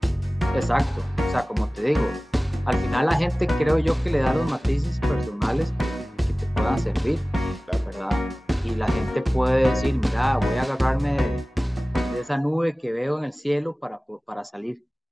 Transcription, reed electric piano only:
X:1
M:4/4
L:1/16
Q:1/4=78
K:B
V:1 name="Reed electric piano"
z2 [A,CFA] z3 [A,CFA] z2 [FA] [A,CFA] z3 [A,CFA] [A,CFA] | z2 [B,DFB] z3 [B,DFB] z3 [B,DFB] z3 [B,DFB] z | z2 [A,CFA] z3 [A,CFA] z2 [FA] [A,CFA] z3 [A,CFA] [A,CFA] | z2 [B,DFB] z3 [B,DFB] z3 [B,DFB] z3 [B,DFB] z |]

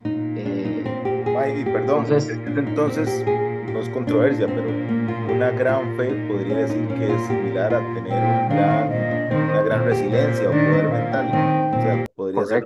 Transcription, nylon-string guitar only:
X:1
M:5/4
L:1/8
Q:1/4=149
K:Bbmix
V:1 name="Nylon-string guitar"
E2 D E C G A2 G2 | E2 D E C G A2 G2 | D2 C D B, F G2 F2 | E2 _D E D F G2 F2 |
C2 D C2 D C2 C G | C2 D C2 D C2 C G |]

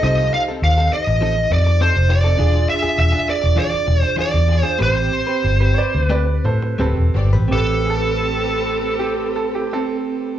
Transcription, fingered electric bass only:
X:1
M:4/4
L:1/16
Q:1/4=96
K:Am
V:1 name="Fingered electric bass" clef=bass
C,,2 z2 _E,,2 z A,,,3 F,,3 F,,,3 | E,,,2 z2 E,,, z2 E,,, z2 E,,, z2 E,,2 z | A,,,2 z2 G,,,2 z D,,3 A,,2 D,,, E,,, G,,, A,,, | A,,,16 |]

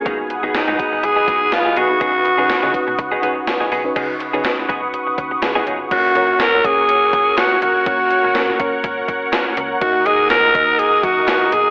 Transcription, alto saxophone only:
X:1
M:4/4
L:1/8
Q:"Swing 16ths" 1/4=123
K:F#
V:1 name="Alto saxophone"
z2 D2 G2 E F- | F6 z2 | z8 | F2 A G3 F F- |
F4 z4 | F G A2 G F2 G |]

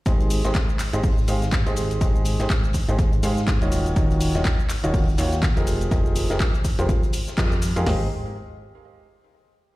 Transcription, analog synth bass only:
X:1
M:4/4
L:1/16
Q:"Swing 16ths" 1/4=123
K:Ab
V:1 name="Analog synth bass" clef=bass
A,,,3 A,,, z3 A,,,3 A,,,3 A,,,3 | A,,,3 A,,, z3 A,,,3 A,,3 E,,,3 | E,,,3 E,,, z3 E,,,3 E,,3 F,,,3 | F,,,3 F,,, z3 F,,, z4 F,,3 F,, |
A,,,2 z12 z2 |]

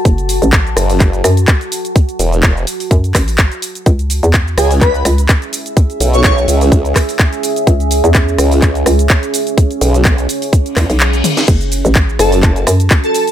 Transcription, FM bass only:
X:1
M:4/4
L:1/16
Q:"Swing 16ths" 1/4=126
K:F#m
V:1 name="FM bass" clef=bass
F,,,3 A,,,3 z4 F,,2 z4 | z8 F,,2 A,,,3 z3 | C,,3 E,,3 z4 C,,2 z4 | z16 |
C,,3 E,,3 z4 C,,2 z4 | z8 z3 B,,,3 z2 | F,,,3 A,,,3 z4 F,,2 z4 |]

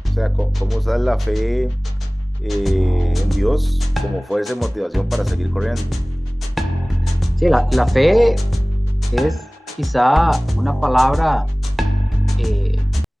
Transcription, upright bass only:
X:1
M:4/4
L:1/16
Q:1/4=92
K:Gm
V:1 name="Upright bass" clef=bass
G,,,16 | F,,,8 C,, z4 z A,,,2 | F,,,8 F,,,2 F,,,4- F,,, C,, | G,,,8 D,, z4 z B,,,2 |
G,,,8 G,,,2 G,,,4- G,,, D,, |]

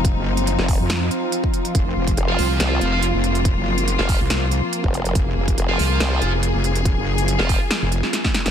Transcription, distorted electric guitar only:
X:1
M:4/4
L:1/16
Q:"Swing 16ths" 1/4=141
K:Fphr
V:1 name="Distorted electric guitar"
z16 | z4 z [Fcf]6 [Fcf] z4 | z4 z [Fcf]2 z8 z | z4 z [Fcf]6 z4 z |
z4 z [Fcf]2 z8 z |]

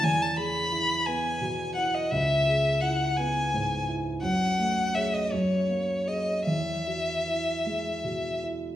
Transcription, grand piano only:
X:1
M:6/8
L:1/8
Q:3/8=56
K:E
V:1 name="Grand piano"
E,, G E B, B,, E | C,, G E B, G,, E | F,, A, [Gc] F,, ^A, [Gc] | E,, F E G, B,, E |]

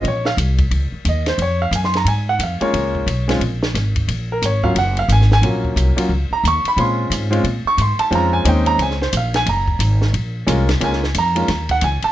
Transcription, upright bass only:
X:1
M:4/4
L:1/8
Q:"Swing" 1/4=178
K:Bbm
V:1 name="Upright bass" clef=bass
B,,,2 C,,2 D,, z E,,2 | F,,2 G,,2 A,,2 F,, z | D,,2 _C,,2 B,,,2 A,,,2 | B,,,2 A,,,2 G,,,2 A,,,2 |
B,,,2 C,, z D,, z E,, z | B,,2 A,,2 B,, z A,, z | F,,2 E,,2 D,,2 B,,,2 | G,,,2 A,,,2 B,,,2 C,,2 |
D,,2 F,,2 E,,2 D,, z |]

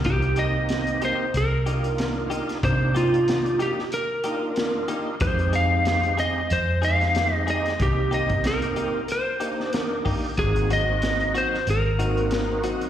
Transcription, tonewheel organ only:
X:1
M:4/4
L:1/8
Q:"Swing 16ths" 1/4=93
K:Cm
V:1 name="Tonewheel organ"
[B,CEG]4 z [B,DEF]3 | [B,DEG]4 z [B,DEF]3 | [A,CEG]4 z [A,CEG]3 | [B,CEG]4 z [B,DEG]3 |
[B,CE_G]4 z [B,CEG]3 |]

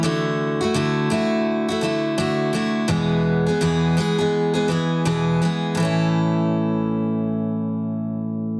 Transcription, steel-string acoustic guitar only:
X:1
M:4/4
L:1/16
Q:"Swing 16ths" 1/4=84
K:A
V:1 name="Steel-string acoustic guitar"
[D,A,EF]3 [A,EF] [D,A,EF]2 [D,A,EF]3 [A,EF] [D,A,EF]2 [D,A,EF]2 [D,A,EF]2 | [E,,B,,E,G,B,G]3 [E,G,B,G] [E,,B,,E,G,B,G]2 [E,G,B,G] [E,G,B,G]2 [E,G,B,G] [E,G,B,G]2 [E,,B,,E,G,B,G]2 [E,G,B,G]2 | [A,,E,A,CE]16 |]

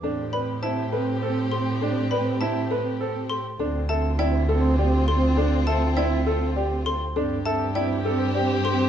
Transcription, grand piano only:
X:1
M:3/4
L:1/16
Q:1/4=101
K:Am
V:1 name="Grand piano"
D z B z E z B z A z3 | D z B z E z B z A z3 | D z A z E z A z G z3 | D z A z E z A z G z3 |
D z A z E z A z G z3 |]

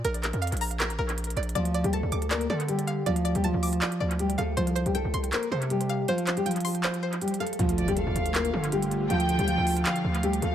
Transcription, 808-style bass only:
X:1
M:4/4
L:1/16
Q:1/4=159
K:Dm
V:1 name="808-style bass" clef=bass
B,,,3 F,,2 B,,,4 A,,, B,,,4 B,,,2 | D,,3 D,,2 D,, D,,4 D,6 | D,,3 D,,2 D,,3 z2 D,,4 D,,2 | C,,3 C,,2 C,, C,,2 z2 C,6 |
z16 | D,,3 D,,2 D,, D,,4 D,6 | D,,3 D,,2 D,,3 z2 D,,4 D,,2 |]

